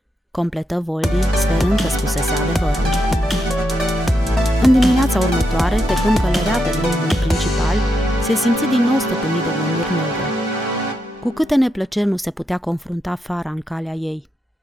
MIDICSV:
0, 0, Header, 1, 7, 480
1, 0, Start_track
1, 0, Tempo, 379747
1, 1312, Time_signature, 4, 2, 24, 8
1, 17249, End_track
2, 0, Start_track
2, 0, Title_t, "Synth pluck"
2, 0, Program_c, 0, 84
2, 1311, Note_on_c, 0, 78, 98
2, 1651, Note_off_c, 0, 78, 0
2, 1683, Note_on_c, 0, 79, 87
2, 2005, Note_off_c, 0, 79, 0
2, 2030, Note_on_c, 0, 81, 95
2, 2371, Note_off_c, 0, 81, 0
2, 2401, Note_on_c, 0, 78, 106
2, 2850, Note_off_c, 0, 78, 0
2, 2880, Note_on_c, 0, 78, 110
2, 3204, Note_off_c, 0, 78, 0
2, 3232, Note_on_c, 0, 78, 101
2, 3572, Note_off_c, 0, 78, 0
2, 3603, Note_on_c, 0, 79, 86
2, 3926, Note_off_c, 0, 79, 0
2, 3952, Note_on_c, 0, 81, 92
2, 4292, Note_off_c, 0, 81, 0
2, 4322, Note_on_c, 0, 78, 102
2, 4771, Note_off_c, 0, 78, 0
2, 4803, Note_on_c, 0, 78, 109
2, 5126, Note_off_c, 0, 78, 0
2, 5152, Note_on_c, 0, 79, 99
2, 5492, Note_off_c, 0, 79, 0
2, 5523, Note_on_c, 0, 81, 86
2, 5846, Note_off_c, 0, 81, 0
2, 5871, Note_on_c, 0, 83, 91
2, 6211, Note_off_c, 0, 83, 0
2, 6241, Note_on_c, 0, 79, 105
2, 6690, Note_off_c, 0, 79, 0
2, 6723, Note_on_c, 0, 78, 112
2, 7046, Note_off_c, 0, 78, 0
2, 7071, Note_on_c, 0, 78, 101
2, 7411, Note_off_c, 0, 78, 0
2, 7442, Note_on_c, 0, 81, 83
2, 7765, Note_off_c, 0, 81, 0
2, 7791, Note_on_c, 0, 83, 92
2, 8131, Note_off_c, 0, 83, 0
2, 8163, Note_on_c, 0, 78, 101
2, 8377, Note_off_c, 0, 78, 0
2, 8401, Note_on_c, 0, 76, 79
2, 8610, Note_off_c, 0, 76, 0
2, 8641, Note_on_c, 0, 78, 88
2, 8965, Note_off_c, 0, 78, 0
2, 8991, Note_on_c, 0, 78, 98
2, 9134, Note_off_c, 0, 78, 0
2, 9230, Note_on_c, 0, 78, 90
2, 14676, Note_off_c, 0, 78, 0
2, 17249, End_track
3, 0, Start_track
3, 0, Title_t, "Grand piano"
3, 0, Program_c, 1, 0
3, 1312, Note_on_c, 1, 74, 101
3, 1560, Note_off_c, 1, 74, 0
3, 1683, Note_on_c, 1, 74, 92
3, 2004, Note_off_c, 1, 74, 0
3, 2164, Note_on_c, 1, 76, 95
3, 2410, Note_off_c, 1, 76, 0
3, 3231, Note_on_c, 1, 78, 97
3, 3480, Note_off_c, 1, 78, 0
3, 3602, Note_on_c, 1, 79, 91
3, 3760, Note_off_c, 1, 79, 0
3, 3843, Note_on_c, 1, 79, 92
3, 4001, Note_off_c, 1, 79, 0
3, 4081, Note_on_c, 1, 74, 95
3, 4329, Note_off_c, 1, 74, 0
3, 4428, Note_on_c, 1, 73, 97
3, 4678, Note_off_c, 1, 73, 0
3, 4799, Note_on_c, 1, 74, 97
3, 5048, Note_off_c, 1, 74, 0
3, 5148, Note_on_c, 1, 76, 100
3, 5398, Note_off_c, 1, 76, 0
3, 5521, Note_on_c, 1, 76, 97
3, 5843, Note_off_c, 1, 76, 0
3, 6006, Note_on_c, 1, 78, 96
3, 6251, Note_off_c, 1, 78, 0
3, 7071, Note_on_c, 1, 78, 97
3, 7319, Note_off_c, 1, 78, 0
3, 7443, Note_on_c, 1, 81, 90
3, 7601, Note_off_c, 1, 81, 0
3, 7681, Note_on_c, 1, 81, 96
3, 7840, Note_off_c, 1, 81, 0
3, 7920, Note_on_c, 1, 76, 94
3, 8168, Note_off_c, 1, 76, 0
3, 8272, Note_on_c, 1, 74, 95
3, 8520, Note_off_c, 1, 74, 0
3, 8642, Note_on_c, 1, 71, 98
3, 8889, Note_off_c, 1, 71, 0
3, 8988, Note_on_c, 1, 71, 92
3, 9132, Note_off_c, 1, 71, 0
3, 9232, Note_on_c, 1, 71, 95
3, 14677, Note_off_c, 1, 71, 0
3, 17249, End_track
4, 0, Start_track
4, 0, Title_t, "Clean electric guitar"
4, 0, Program_c, 2, 27
4, 1299, Note_on_c, 2, 55, 82
4, 1305, Note_on_c, 2, 66, 75
4, 1311, Note_on_c, 2, 69, 75
4, 1318, Note_on_c, 2, 71, 73
4, 1325, Note_on_c, 2, 73, 88
4, 1645, Note_off_c, 2, 55, 0
4, 1648, Note_off_c, 2, 66, 0
4, 1651, Note_off_c, 2, 69, 0
4, 1655, Note_off_c, 2, 71, 0
4, 1658, Note_off_c, 2, 73, 0
4, 1669, Note_on_c, 2, 55, 81
4, 1675, Note_on_c, 2, 66, 75
4, 1683, Note_on_c, 2, 69, 75
4, 1686, Note_on_c, 2, 71, 73
4, 1694, Note_on_c, 2, 73, 90
4, 1763, Note_off_c, 2, 55, 0
4, 1766, Note_off_c, 2, 66, 0
4, 1770, Note_off_c, 2, 69, 0
4, 1772, Note_off_c, 2, 71, 0
4, 1776, Note_off_c, 2, 73, 0
4, 2003, Note_on_c, 2, 55, 81
4, 2017, Note_on_c, 2, 78, 71
4, 2030, Note_on_c, 2, 69, 72
4, 2037, Note_off_c, 2, 69, 0
4, 2042, Note_on_c, 2, 71, 72
4, 2055, Note_on_c, 2, 86, 86
4, 3191, Note_off_c, 2, 55, 0
4, 3199, Note_off_c, 2, 78, 0
4, 3211, Note_off_c, 2, 71, 0
4, 3214, Note_on_c, 2, 52, 82
4, 3215, Note_off_c, 2, 86, 0
4, 3220, Note_on_c, 2, 64, 75
4, 3225, Note_on_c, 2, 66, 75
4, 3231, Note_on_c, 2, 67, 75
4, 3236, Note_on_c, 2, 69, 74
4, 3243, Note_on_c, 2, 74, 93
4, 3563, Note_off_c, 2, 52, 0
4, 3566, Note_off_c, 2, 64, 0
4, 3568, Note_off_c, 2, 66, 0
4, 3571, Note_off_c, 2, 67, 0
4, 3574, Note_off_c, 2, 69, 0
4, 3576, Note_off_c, 2, 74, 0
4, 3587, Note_on_c, 2, 52, 84
4, 3595, Note_on_c, 2, 66, 74
4, 3597, Note_on_c, 2, 64, 77
4, 3601, Note_on_c, 2, 67, 76
4, 3607, Note_on_c, 2, 69, 74
4, 3613, Note_on_c, 2, 73, 93
4, 3682, Note_off_c, 2, 52, 0
4, 3685, Note_off_c, 2, 64, 0
4, 3687, Note_off_c, 2, 66, 0
4, 3689, Note_off_c, 2, 67, 0
4, 3693, Note_off_c, 2, 69, 0
4, 3695, Note_off_c, 2, 73, 0
4, 3925, Note_on_c, 2, 52, 79
4, 3935, Note_on_c, 2, 64, 73
4, 3944, Note_on_c, 2, 78, 77
4, 3955, Note_on_c, 2, 67, 74
4, 3965, Note_on_c, 2, 69, 77
4, 3969, Note_off_c, 2, 78, 0
4, 3974, Note_on_c, 2, 76, 90
4, 5112, Note_off_c, 2, 52, 0
4, 5117, Note_off_c, 2, 64, 0
4, 5128, Note_off_c, 2, 67, 0
4, 5132, Note_off_c, 2, 69, 0
4, 5137, Note_off_c, 2, 76, 0
4, 5139, Note_on_c, 2, 57, 83
4, 5145, Note_on_c, 2, 64, 77
4, 5151, Note_on_c, 2, 67, 78
4, 5157, Note_on_c, 2, 71, 74
4, 5164, Note_on_c, 2, 73, 92
4, 5485, Note_off_c, 2, 57, 0
4, 5488, Note_off_c, 2, 64, 0
4, 5491, Note_off_c, 2, 67, 0
4, 5494, Note_off_c, 2, 71, 0
4, 5498, Note_off_c, 2, 73, 0
4, 5510, Note_on_c, 2, 57, 84
4, 5517, Note_on_c, 2, 64, 80
4, 5523, Note_on_c, 2, 67, 76
4, 5529, Note_on_c, 2, 71, 75
4, 5536, Note_on_c, 2, 73, 92
4, 5604, Note_off_c, 2, 57, 0
4, 5607, Note_off_c, 2, 64, 0
4, 5611, Note_off_c, 2, 67, 0
4, 5614, Note_off_c, 2, 71, 0
4, 5617, Note_off_c, 2, 73, 0
4, 5847, Note_on_c, 2, 57, 82
4, 5861, Note_on_c, 2, 64, 74
4, 5874, Note_on_c, 2, 67, 73
4, 5886, Note_on_c, 2, 71, 75
4, 5898, Note_on_c, 2, 76, 93
4, 6807, Note_off_c, 2, 57, 0
4, 6813, Note_off_c, 2, 64, 0
4, 6820, Note_off_c, 2, 67, 0
4, 6826, Note_off_c, 2, 71, 0
4, 6832, Note_off_c, 2, 76, 0
4, 7060, Note_on_c, 2, 50, 83
4, 7067, Note_on_c, 2, 62, 74
4, 7074, Note_on_c, 2, 66, 77
4, 7079, Note_on_c, 2, 71, 73
4, 7087, Note_on_c, 2, 76, 90
4, 7406, Note_off_c, 2, 50, 0
4, 7409, Note_off_c, 2, 62, 0
4, 7413, Note_off_c, 2, 66, 0
4, 7415, Note_off_c, 2, 71, 0
4, 7419, Note_off_c, 2, 76, 0
4, 7428, Note_on_c, 2, 50, 81
4, 7435, Note_on_c, 2, 62, 78
4, 7442, Note_on_c, 2, 66, 80
4, 7447, Note_on_c, 2, 71, 77
4, 7456, Note_on_c, 2, 74, 89
4, 7523, Note_off_c, 2, 50, 0
4, 7526, Note_off_c, 2, 62, 0
4, 7530, Note_off_c, 2, 66, 0
4, 7533, Note_off_c, 2, 71, 0
4, 7535, Note_off_c, 2, 74, 0
4, 7769, Note_on_c, 2, 50, 82
4, 7780, Note_on_c, 2, 62, 75
4, 7794, Note_on_c, 2, 66, 77
4, 7805, Note_on_c, 2, 71, 75
4, 7819, Note_on_c, 2, 78, 92
4, 8953, Note_on_c, 2, 55, 84
4, 8954, Note_off_c, 2, 50, 0
4, 8956, Note_off_c, 2, 78, 0
4, 8960, Note_off_c, 2, 62, 0
4, 8967, Note_off_c, 2, 66, 0
4, 8971, Note_on_c, 2, 78, 81
4, 8972, Note_off_c, 2, 71, 0
4, 8990, Note_on_c, 2, 69, 80
4, 9010, Note_on_c, 2, 71, 80
4, 9024, Note_off_c, 2, 69, 0
4, 9029, Note_on_c, 2, 73, 97
4, 9113, Note_off_c, 2, 55, 0
4, 9123, Note_off_c, 2, 78, 0
4, 9144, Note_off_c, 2, 71, 0
4, 9154, Note_off_c, 2, 73, 0
4, 9194, Note_on_c, 2, 55, 85
4, 9213, Note_on_c, 2, 78, 78
4, 9231, Note_on_c, 2, 69, 79
4, 9247, Note_off_c, 2, 78, 0
4, 9252, Note_on_c, 2, 71, 77
4, 9270, Note_on_c, 2, 73, 95
4, 14658, Note_off_c, 2, 55, 0
4, 14677, Note_off_c, 2, 69, 0
4, 14687, Note_off_c, 2, 71, 0
4, 14696, Note_off_c, 2, 73, 0
4, 17249, End_track
5, 0, Start_track
5, 0, Title_t, "Supersaw synth"
5, 0, Program_c, 3, 81
5, 1309, Note_on_c, 3, 61, 81
5, 1310, Note_on_c, 3, 57, 90
5, 1310, Note_on_c, 3, 67, 85
5, 1310, Note_on_c, 3, 71, 84
5, 1310, Note_on_c, 3, 78, 101
5, 1650, Note_off_c, 3, 61, 0
5, 1651, Note_off_c, 3, 57, 0
5, 1651, Note_off_c, 3, 67, 0
5, 1651, Note_off_c, 3, 71, 0
5, 1651, Note_off_c, 3, 78, 0
5, 1683, Note_on_c, 3, 57, 79
5, 1683, Note_on_c, 3, 61, 71
5, 1683, Note_on_c, 3, 67, 70
5, 1683, Note_on_c, 3, 71, 69
5, 1683, Note_on_c, 3, 79, 85
5, 2005, Note_off_c, 3, 79, 0
5, 2006, Note_off_c, 3, 57, 0
5, 2006, Note_off_c, 3, 61, 0
5, 2006, Note_off_c, 3, 67, 0
5, 2006, Note_off_c, 3, 71, 0
5, 2030, Note_on_c, 3, 71, 76
5, 2030, Note_on_c, 3, 81, 90
5, 2371, Note_off_c, 3, 71, 0
5, 2371, Note_off_c, 3, 81, 0
5, 2399, Note_on_c, 3, 57, 93
5, 2399, Note_on_c, 3, 67, 85
5, 2399, Note_on_c, 3, 71, 84
5, 2399, Note_on_c, 3, 78, 100
5, 2400, Note_on_c, 3, 61, 86
5, 2850, Note_off_c, 3, 57, 0
5, 2850, Note_off_c, 3, 61, 0
5, 2850, Note_off_c, 3, 67, 0
5, 2850, Note_off_c, 3, 71, 0
5, 2850, Note_off_c, 3, 78, 0
5, 2880, Note_on_c, 3, 67, 95
5, 2881, Note_on_c, 3, 57, 100
5, 2881, Note_on_c, 3, 61, 91
5, 2881, Note_on_c, 3, 71, 91
5, 2881, Note_on_c, 3, 78, 108
5, 3204, Note_off_c, 3, 57, 0
5, 3204, Note_off_c, 3, 61, 0
5, 3204, Note_off_c, 3, 67, 0
5, 3204, Note_off_c, 3, 71, 0
5, 3204, Note_off_c, 3, 78, 0
5, 3229, Note_on_c, 3, 57, 87
5, 3229, Note_on_c, 3, 64, 81
5, 3229, Note_on_c, 3, 67, 85
5, 3230, Note_on_c, 3, 78, 98
5, 3570, Note_off_c, 3, 57, 0
5, 3570, Note_off_c, 3, 64, 0
5, 3570, Note_off_c, 3, 67, 0
5, 3571, Note_off_c, 3, 78, 0
5, 3603, Note_on_c, 3, 57, 80
5, 3603, Note_on_c, 3, 64, 72
5, 3603, Note_on_c, 3, 67, 73
5, 3604, Note_on_c, 3, 74, 72
5, 3604, Note_on_c, 3, 79, 88
5, 3926, Note_off_c, 3, 57, 0
5, 3926, Note_off_c, 3, 64, 0
5, 3926, Note_off_c, 3, 67, 0
5, 3926, Note_off_c, 3, 74, 0
5, 3926, Note_off_c, 3, 79, 0
5, 3951, Note_on_c, 3, 57, 80
5, 3951, Note_on_c, 3, 64, 77
5, 3951, Note_on_c, 3, 67, 77
5, 3951, Note_on_c, 3, 74, 76
5, 4291, Note_off_c, 3, 57, 0
5, 4291, Note_off_c, 3, 64, 0
5, 4291, Note_off_c, 3, 67, 0
5, 4292, Note_off_c, 3, 74, 0
5, 4324, Note_on_c, 3, 57, 93
5, 4324, Note_on_c, 3, 64, 86
5, 4324, Note_on_c, 3, 67, 82
5, 4324, Note_on_c, 3, 74, 83
5, 4325, Note_on_c, 3, 78, 106
5, 4772, Note_off_c, 3, 57, 0
5, 4772, Note_off_c, 3, 64, 0
5, 4772, Note_off_c, 3, 67, 0
5, 4772, Note_off_c, 3, 74, 0
5, 4772, Note_off_c, 3, 78, 0
5, 4804, Note_on_c, 3, 67, 92
5, 4804, Note_on_c, 3, 74, 91
5, 4804, Note_on_c, 3, 78, 109
5, 4805, Note_on_c, 3, 57, 104
5, 4805, Note_on_c, 3, 64, 92
5, 5126, Note_off_c, 3, 57, 0
5, 5126, Note_off_c, 3, 64, 0
5, 5126, Note_off_c, 3, 67, 0
5, 5126, Note_off_c, 3, 74, 0
5, 5126, Note_off_c, 3, 78, 0
5, 5151, Note_on_c, 3, 69, 84
5, 5152, Note_on_c, 3, 59, 89
5, 5152, Note_on_c, 3, 64, 82
5, 5152, Note_on_c, 3, 73, 84
5, 5491, Note_off_c, 3, 69, 0
5, 5492, Note_off_c, 3, 59, 0
5, 5492, Note_off_c, 3, 64, 0
5, 5492, Note_off_c, 3, 73, 0
5, 5523, Note_on_c, 3, 59, 78
5, 5523, Note_on_c, 3, 69, 75
5, 5523, Note_on_c, 3, 73, 72
5, 5523, Note_on_c, 3, 81, 88
5, 5524, Note_on_c, 3, 64, 72
5, 5845, Note_off_c, 3, 59, 0
5, 5845, Note_off_c, 3, 69, 0
5, 5845, Note_off_c, 3, 73, 0
5, 5846, Note_off_c, 3, 64, 0
5, 5846, Note_off_c, 3, 81, 0
5, 5871, Note_on_c, 3, 59, 82
5, 5871, Note_on_c, 3, 69, 78
5, 5871, Note_on_c, 3, 73, 77
5, 5871, Note_on_c, 3, 83, 91
5, 5872, Note_on_c, 3, 64, 78
5, 6211, Note_off_c, 3, 59, 0
5, 6211, Note_off_c, 3, 69, 0
5, 6211, Note_off_c, 3, 83, 0
5, 6212, Note_off_c, 3, 64, 0
5, 6212, Note_off_c, 3, 73, 0
5, 6243, Note_on_c, 3, 59, 97
5, 6243, Note_on_c, 3, 64, 85
5, 6243, Note_on_c, 3, 69, 87
5, 6243, Note_on_c, 3, 79, 104
5, 6244, Note_on_c, 3, 73, 86
5, 6692, Note_off_c, 3, 59, 0
5, 6692, Note_off_c, 3, 64, 0
5, 6692, Note_off_c, 3, 69, 0
5, 6692, Note_off_c, 3, 73, 0
5, 6692, Note_off_c, 3, 79, 0
5, 6723, Note_on_c, 3, 74, 93
5, 6724, Note_on_c, 3, 59, 101
5, 6724, Note_on_c, 3, 64, 92
5, 6724, Note_on_c, 3, 69, 95
5, 6725, Note_on_c, 3, 78, 111
5, 7046, Note_off_c, 3, 59, 0
5, 7046, Note_off_c, 3, 64, 0
5, 7046, Note_off_c, 3, 69, 0
5, 7046, Note_off_c, 3, 74, 0
5, 7046, Note_off_c, 3, 78, 0
5, 7073, Note_on_c, 3, 59, 92
5, 7412, Note_off_c, 3, 59, 0
5, 7443, Note_on_c, 3, 59, 77
5, 7443, Note_on_c, 3, 64, 72
5, 7443, Note_on_c, 3, 69, 70
5, 7443, Note_on_c, 3, 74, 72
5, 7443, Note_on_c, 3, 81, 87
5, 7766, Note_off_c, 3, 59, 0
5, 7766, Note_off_c, 3, 64, 0
5, 7766, Note_off_c, 3, 69, 0
5, 7766, Note_off_c, 3, 74, 0
5, 7766, Note_off_c, 3, 81, 0
5, 7790, Note_on_c, 3, 74, 76
5, 7791, Note_on_c, 3, 59, 85
5, 7792, Note_on_c, 3, 64, 77
5, 8131, Note_off_c, 3, 74, 0
5, 8132, Note_off_c, 3, 59, 0
5, 8132, Note_off_c, 3, 64, 0
5, 8165, Note_on_c, 3, 59, 92
5, 8165, Note_on_c, 3, 64, 85
5, 8165, Note_on_c, 3, 69, 86
5, 8165, Note_on_c, 3, 74, 85
5, 8165, Note_on_c, 3, 78, 105
5, 8378, Note_off_c, 3, 59, 0
5, 8378, Note_off_c, 3, 64, 0
5, 8378, Note_off_c, 3, 69, 0
5, 8378, Note_off_c, 3, 74, 0
5, 8378, Note_off_c, 3, 78, 0
5, 8404, Note_on_c, 3, 59, 81
5, 8404, Note_on_c, 3, 64, 73
5, 8404, Note_on_c, 3, 69, 74
5, 8405, Note_on_c, 3, 74, 73
5, 8405, Note_on_c, 3, 76, 88
5, 8612, Note_off_c, 3, 59, 0
5, 8612, Note_off_c, 3, 64, 0
5, 8612, Note_off_c, 3, 69, 0
5, 8612, Note_off_c, 3, 74, 0
5, 8613, Note_off_c, 3, 76, 0
5, 8646, Note_on_c, 3, 59, 81
5, 8646, Note_on_c, 3, 64, 70
5, 8646, Note_on_c, 3, 78, 88
5, 8647, Note_on_c, 3, 69, 73
5, 8647, Note_on_c, 3, 74, 72
5, 8967, Note_off_c, 3, 59, 0
5, 8967, Note_off_c, 3, 64, 0
5, 8967, Note_off_c, 3, 69, 0
5, 8967, Note_off_c, 3, 74, 0
5, 8967, Note_off_c, 3, 78, 0
5, 8994, Note_on_c, 3, 57, 88
5, 8994, Note_on_c, 3, 61, 81
5, 8994, Note_on_c, 3, 67, 80
5, 8994, Note_on_c, 3, 78, 101
5, 8995, Note_on_c, 3, 71, 78
5, 9135, Note_off_c, 3, 61, 0
5, 9135, Note_off_c, 3, 78, 0
5, 9136, Note_off_c, 3, 57, 0
5, 9136, Note_off_c, 3, 67, 0
5, 9136, Note_off_c, 3, 71, 0
5, 9231, Note_on_c, 3, 71, 79
5, 9232, Note_on_c, 3, 57, 86
5, 9232, Note_on_c, 3, 61, 78
5, 9232, Note_on_c, 3, 67, 81
5, 9232, Note_on_c, 3, 78, 100
5, 13792, Note_off_c, 3, 57, 0
5, 13792, Note_off_c, 3, 71, 0
5, 13792, Note_off_c, 3, 78, 0
5, 13793, Note_off_c, 3, 61, 0
5, 13793, Note_off_c, 3, 67, 0
5, 17249, End_track
6, 0, Start_track
6, 0, Title_t, "808-style bass"
6, 0, Program_c, 4, 38
6, 1310, Note_on_c, 4, 31, 91
6, 3209, Note_off_c, 4, 31, 0
6, 3228, Note_on_c, 4, 28, 93
6, 5128, Note_off_c, 4, 28, 0
6, 5151, Note_on_c, 4, 33, 92
6, 6810, Note_off_c, 4, 33, 0
6, 6831, Note_on_c, 4, 26, 91
6, 8730, Note_off_c, 4, 26, 0
6, 8991, Note_on_c, 4, 31, 101
6, 9134, Note_off_c, 4, 31, 0
6, 9231, Note_on_c, 4, 31, 96
6, 10381, Note_off_c, 4, 31, 0
6, 17249, End_track
7, 0, Start_track
7, 0, Title_t, "Drums"
7, 1310, Note_on_c, 9, 36, 115
7, 1310, Note_on_c, 9, 42, 86
7, 1310, Note_on_c, 9, 51, 49
7, 1436, Note_off_c, 9, 36, 0
7, 1437, Note_off_c, 9, 42, 0
7, 1437, Note_off_c, 9, 51, 0
7, 1549, Note_on_c, 9, 42, 68
7, 1676, Note_off_c, 9, 42, 0
7, 1790, Note_on_c, 9, 42, 85
7, 1916, Note_off_c, 9, 42, 0
7, 2029, Note_on_c, 9, 42, 67
7, 2030, Note_on_c, 9, 36, 110
7, 2155, Note_off_c, 9, 42, 0
7, 2156, Note_off_c, 9, 36, 0
7, 2269, Note_on_c, 9, 38, 118
7, 2269, Note_on_c, 9, 42, 82
7, 2269, Note_on_c, 9, 51, 39
7, 2395, Note_off_c, 9, 38, 0
7, 2395, Note_off_c, 9, 42, 0
7, 2395, Note_off_c, 9, 51, 0
7, 2510, Note_on_c, 9, 42, 68
7, 2636, Note_off_c, 9, 42, 0
7, 2750, Note_on_c, 9, 42, 82
7, 2877, Note_off_c, 9, 42, 0
7, 2991, Note_on_c, 9, 42, 72
7, 3117, Note_off_c, 9, 42, 0
7, 3230, Note_on_c, 9, 36, 121
7, 3231, Note_on_c, 9, 42, 83
7, 3231, Note_on_c, 9, 51, 47
7, 3356, Note_off_c, 9, 36, 0
7, 3357, Note_off_c, 9, 42, 0
7, 3357, Note_off_c, 9, 51, 0
7, 3469, Note_on_c, 9, 42, 70
7, 3596, Note_off_c, 9, 42, 0
7, 3712, Note_on_c, 9, 38, 38
7, 3712, Note_on_c, 9, 42, 83
7, 3838, Note_off_c, 9, 38, 0
7, 3838, Note_off_c, 9, 42, 0
7, 3950, Note_on_c, 9, 36, 113
7, 3952, Note_on_c, 9, 42, 69
7, 4077, Note_off_c, 9, 36, 0
7, 4078, Note_off_c, 9, 42, 0
7, 4192, Note_on_c, 9, 38, 122
7, 4192, Note_on_c, 9, 42, 80
7, 4192, Note_on_c, 9, 51, 37
7, 4318, Note_off_c, 9, 38, 0
7, 4318, Note_off_c, 9, 42, 0
7, 4318, Note_off_c, 9, 51, 0
7, 4433, Note_on_c, 9, 42, 68
7, 4559, Note_off_c, 9, 42, 0
7, 4672, Note_on_c, 9, 42, 79
7, 4798, Note_off_c, 9, 42, 0
7, 4912, Note_on_c, 9, 42, 70
7, 5038, Note_off_c, 9, 42, 0
7, 5152, Note_on_c, 9, 36, 126
7, 5153, Note_on_c, 9, 42, 81
7, 5153, Note_on_c, 9, 51, 48
7, 5278, Note_off_c, 9, 36, 0
7, 5280, Note_off_c, 9, 42, 0
7, 5280, Note_off_c, 9, 51, 0
7, 5392, Note_on_c, 9, 42, 66
7, 5518, Note_off_c, 9, 42, 0
7, 5633, Note_on_c, 9, 42, 78
7, 5759, Note_off_c, 9, 42, 0
7, 5872, Note_on_c, 9, 36, 115
7, 5872, Note_on_c, 9, 42, 65
7, 5998, Note_off_c, 9, 36, 0
7, 5998, Note_off_c, 9, 42, 0
7, 6112, Note_on_c, 9, 38, 127
7, 6112, Note_on_c, 9, 42, 79
7, 6112, Note_on_c, 9, 51, 38
7, 6238, Note_off_c, 9, 38, 0
7, 6238, Note_off_c, 9, 42, 0
7, 6238, Note_off_c, 9, 51, 0
7, 6351, Note_on_c, 9, 42, 66
7, 6478, Note_off_c, 9, 42, 0
7, 6592, Note_on_c, 9, 42, 78
7, 6718, Note_off_c, 9, 42, 0
7, 6832, Note_on_c, 9, 42, 65
7, 6959, Note_off_c, 9, 42, 0
7, 7072, Note_on_c, 9, 36, 125
7, 7072, Note_on_c, 9, 42, 80
7, 7072, Note_on_c, 9, 51, 48
7, 7198, Note_off_c, 9, 36, 0
7, 7198, Note_off_c, 9, 42, 0
7, 7198, Note_off_c, 9, 51, 0
7, 7312, Note_on_c, 9, 42, 66
7, 7439, Note_off_c, 9, 42, 0
7, 7551, Note_on_c, 9, 38, 40
7, 7551, Note_on_c, 9, 42, 79
7, 7678, Note_off_c, 9, 38, 0
7, 7678, Note_off_c, 9, 42, 0
7, 7791, Note_on_c, 9, 36, 112
7, 7791, Note_on_c, 9, 42, 65
7, 7917, Note_off_c, 9, 42, 0
7, 7918, Note_off_c, 9, 36, 0
7, 8031, Note_on_c, 9, 38, 124
7, 8031, Note_on_c, 9, 42, 75
7, 8031, Note_on_c, 9, 51, 39
7, 8157, Note_off_c, 9, 38, 0
7, 8157, Note_off_c, 9, 42, 0
7, 8157, Note_off_c, 9, 51, 0
7, 8271, Note_on_c, 9, 42, 62
7, 8397, Note_off_c, 9, 42, 0
7, 8511, Note_on_c, 9, 42, 74
7, 8637, Note_off_c, 9, 42, 0
7, 8752, Note_on_c, 9, 42, 66
7, 8878, Note_off_c, 9, 42, 0
7, 8991, Note_on_c, 9, 36, 116
7, 8991, Note_on_c, 9, 38, 88
7, 9118, Note_off_c, 9, 36, 0
7, 9118, Note_off_c, 9, 38, 0
7, 9231, Note_on_c, 9, 36, 117
7, 9234, Note_on_c, 9, 49, 89
7, 9358, Note_off_c, 9, 36, 0
7, 9360, Note_off_c, 9, 49, 0
7, 17249, End_track
0, 0, End_of_file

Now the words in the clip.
completă Voldi, sperând că spusese adevărul. În dimineața următoare, pe când călărea pe drumul principal, se simți din nou stăpânit de gânduri negre. Cu câte neplăceri nu se putea confrunta fara în calea ei.